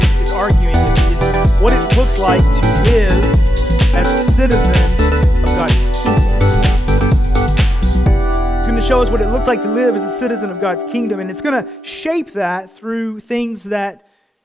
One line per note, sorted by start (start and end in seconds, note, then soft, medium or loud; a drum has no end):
0.00 1.26 B3 medium
0.00 4.28 G4 loud
0.00 0.49 B4 medium
0.00 3.15 F#5 medium
0.00 1.26 A5 loud
0.00 0.49 B5 medium
0.00 kick loud
0.00 clap loud
0.00 closed hi-hat medium
0.00 tambourine medium
0.15 closed hi-hat soft
0.15 tambourine soft
0.26 open hi-hat loud
0.26 tambourine loud
0.39 closed hi-hat medium
0.39 tambourine soft
0.50 0.60 E1 loud
0.50 2.39 D4 medium
0.50 8.07 B4 medium
0.50 8.07 B5 medium
0.50 kick loud
0.50 closed hi-hat medium
0.50 tambourine medium
0.63 closed hi-hat soft
0.63 tambourine soft
0.74 0.84 E2 loud
0.74 0.95 E3 medium
0.74 0.95 E4 medium
0.74 0.95 G4 medium
0.74 0.95 D5 medium
0.74 0.95 F#5 medium
0.74 open hi-hat loud
0.74 tambourine loud
0.80 3.15 E5 loud
0.86 1.17 D1 medium
0.86 closed hi-hat medium
0.86 tambourine soft
0.97 1.08 E3 loud
0.97 1.08 E4 medium
0.97 1.08 G4 medium
0.97 1.08 D5 medium
0.97 1.08 F#5 loud
0.97 kick loud
0.97 clap loud
0.97 closed hi-hat medium
0.97 tambourine medium
1.10 closed hi-hat soft
1.10 tambourine soft
1.21 1.76 E1 medium
1.21 1.31 E3 loud
1.21 1.31 E4 medium
1.21 1.31 G4 medium
1.21 1.31 D5 medium
1.21 1.31 G5 loud
1.21 open hi-hat loud
1.21 tambourine medium
1.34 1.43 E3 medium
1.34 1.43 E4 medium
1.34 1.43 G4 medium
1.34 1.43 D5 medium
1.34 1.43 G5 medium
1.34 closed hi-hat medium
1.34 tambourine soft
1.45 kick loud
1.45 closed hi-hat medium
1.45 tambourine soft
1.57 closed hi-hat soft
1.57 tambourine soft
1.68 1.85 E3 medium
1.68 1.85 E4 medium
1.68 1.85 G4 medium
1.68 1.85 D5 medium
1.68 1.85 F#5 medium
1.68 open hi-hat loud
1.68 tambourine loud
1.81 closed hi-hat medium
1.81 tambourine soft
1.91 kick loud
1.91 clap loud
1.91 closed hi-hat medium
1.91 tambourine soft
2.05 closed hi-hat soft
2.05 tambourine soft
2.15 open hi-hat loud
2.15 tambourine medium
2.28 2.60 A2 loud
2.28 2.60 C#4 medium
2.28 2.60 A4 medium
2.28 2.60 B4 medium
2.28 2.60 B5 loud
2.28 closed hi-hat medium
2.28 tambourine soft
2.39 2.49 A1 loud
2.39 8.06 B3 medium
2.39 kick loud
2.39 closed hi-hat medium
2.39 tambourine medium
2.51 closed hi-hat soft
2.51 tambourine soft
2.63 2.73 A2 loud
2.63 2.84 A2 medium
2.63 2.84 C#4 medium
2.63 2.84 A4 medium
2.63 2.84 B4 medium
2.63 2.84 G5 loud
2.63 open hi-hat loud
2.63 tambourine medium
2.75 3.06 G1 medium
2.75 4.28 C#5 medium
2.75 8.06 A5 medium
2.75 closed hi-hat medium
2.75 tambourine soft
2.86 2.97 A2 medium
2.86 2.97 C#4 medium
2.86 2.97 B4 medium
2.86 2.97 G5 medium
2.86 kick loud
2.86 clap loud
2.86 closed hi-hat medium
2.86 tambourine medium
2.99 closed hi-hat soft
2.99 tambourine soft
3.10 3.29 A1 medium
3.10 3.20 A2 medium
3.10 3.20 C#4 medium
3.10 3.20 A4 medium
3.10 3.20 B4 medium
3.10 3.20 A5 medium
3.10 open hi-hat loud
3.10 tambourine medium
3.23 3.32 A2 medium
3.23 3.32 C#4 medium
3.23 3.32 A4 medium
3.23 3.32 B4 medium
3.23 3.32 A5 medium
3.23 closed hi-hat medium
3.23 tambourine soft
3.33 3.65 A1 medium
3.33 kick loud
3.33 closed hi-hat medium
3.33 tambourine medium
3.46 closed hi-hat soft
3.46 tambourine soft
3.56 open hi-hat loud
3.56 tambourine medium
3.70 3.78 A1 medium
3.70 closed hi-hat medium
3.70 tambourine soft
3.80 kick loud
3.80 clap loud
3.80 closed hi-hat medium
3.80 tambourine soft
3.93 4.03 A2 medium
3.93 4.03 C#4 medium
3.93 4.03 A4 medium
3.93 4.03 B4 medium
3.93 4.03 G5 medium
3.93 closed hi-hat soft
3.93 tambourine soft
4.04 4.21 C#4 loud
4.04 4.21 A4 medium
4.04 4.21 B4 medium
4.04 4.21 G5 loud
4.04 open hi-hat loud
4.04 tambourine medium
4.17 closed hi-hat medium
4.17 tambourine soft
4.28 4.38 D2 loud
4.28 kick loud
4.28 closed hi-hat medium
4.28 tambourine soft
4.41 closed hi-hat soft
4.41 tambourine soft
4.51 4.62 D1 loud
4.51 4.73 D3 medium
4.51 4.73 D4 medium
4.51 4.73 A4 medium
4.51 4.73 B4 medium
4.51 4.73 F#5 medium
4.51 open hi-hat loud
4.51 tambourine medium
4.64 4.95 B1 loud
4.64 6.17 F#4 medium
4.64 closed hi-hat medium
4.64 tambourine soft
4.75 4.86 D3 loud
4.75 4.86 D4 medium
4.75 4.86 A4 medium
4.75 4.86 B4 medium
4.75 4.86 F#5 loud
4.75 kick loud
4.75 clap loud
4.75 closed hi-hat medium
4.75 tambourine soft
4.88 closed hi-hat soft
4.88 tambourine soft
4.98 5.54 D2 medium
4.98 5.09 D3 loud
4.98 5.09 D4 medium
4.98 5.09 A4 medium
4.98 5.09 B4 medium
4.98 5.09 A5 loud
4.98 open hi-hat loud
4.98 tambourine medium
5.12 5.21 D3 medium
5.12 5.21 D4 medium
5.12 5.21 A4 medium
5.12 5.21 B4 medium
5.12 6.93 D5 medium
5.12 5.21 A5 medium
5.12 closed hi-hat medium
5.12 tambourine soft
5.23 kick loud
5.23 closed hi-hat medium
5.23 tambourine soft
5.35 closed hi-hat soft
5.35 tambourine soft
5.46 5.63 D3 medium
5.46 5.63 D4 medium
5.46 5.63 A4 medium
5.46 5.63 B4 medium
5.46 5.63 F#5 medium
5.46 open hi-hat loud
5.46 tambourine medium
5.59 closed hi-hat medium
5.59 tambourine soft
5.69 kick loud
5.69 clap loud
5.69 closed hi-hat medium
5.69 tambourine soft
5.82 closed hi-hat soft
5.82 tambourine soft
5.94 open hi-hat loud
5.94 tambourine medium
6.06 6.38 G2 loud
6.06 6.38 B3 medium
6.06 6.38 G4 medium
6.06 6.38 A4 medium
6.06 6.38 A5 loud
6.06 closed hi-hat medium
6.06 tambourine soft
6.17 6.27 G1 loud
6.17 kick loud
6.17 closed hi-hat medium
6.17 tambourine medium
6.30 8.06 F#5 medium
6.30 closed hi-hat soft
6.30 tambourine soft
6.40 6.62 G2 medium
6.40 6.51 G2 loud
6.40 6.62 B3 medium
6.40 6.62 G4 medium
6.40 6.62 A4 medium
6.40 6.62 F#5 loud
6.40 open hi-hat loud
6.40 tambourine medium
6.53 6.84 D1 medium
6.53 closed hi-hat medium
6.53 tambourine soft
6.63 6.75 G2 medium
6.63 6.75 B3 medium
6.63 8.06 G4 medium
6.63 6.75 G4 medium
6.63 6.75 A4 medium
6.63 6.75 F#5 medium
6.63 kick loud
6.63 clap loud
6.63 closed hi-hat medium
6.63 tambourine medium
6.77 closed hi-hat soft
6.77 tambourine soft
6.88 7.07 G1 medium
6.88 6.98 G2 medium
6.88 6.98 B3 medium
6.88 6.98 G4 medium
6.88 6.98 A4 medium
6.88 6.98 G5 medium
6.88 open hi-hat loud
6.88 tambourine medium
7.01 7.10 G2 medium
7.01 7.10 B3 medium
7.01 7.10 G4 medium
7.01 7.10 A4 medium
7.01 7.10 G5 medium
7.01 closed hi-hat medium
7.01 tambourine soft
7.11 7.43 G1 loud
7.11 kick loud
7.11 closed hi-hat medium
7.11 tambourine medium
7.24 closed hi-hat soft
7.24 tambourine soft
7.35 7.46 G2 medium
7.35 7.46 B3 medium
7.35 7.46 G4 medium
7.35 7.46 A4 medium
7.35 7.46 F#5 loud
7.35 open hi-hat loud
7.35 tambourine medium
7.48 7.56 G1 medium
7.48 closed hi-hat medium
7.48 tambourine soft
7.58 kick loud
7.58 clap loud
7.58 closed hi-hat medium
7.58 tambourine medium
7.71 closed hi-hat soft
7.71 tambourine soft
7.82 7.92 B1 loud
7.82 open hi-hat loud
7.82 tambourine medium
7.95 8.04 B1 loud
7.95 open hi-hat medium
7.95 tambourine soft
8.06 9.44 E1 loud
8.06 12.60 D4 medium
8.06 12.62 E4 medium
8.06 12.62 G4 medium
8.06 12.62 D5 medium
8.06 12.62 F#5 medium
8.06 kick loud
8.14 12.60 G4 medium
8.21 12.60 E5 medium
8.28 12.60 F#5 medium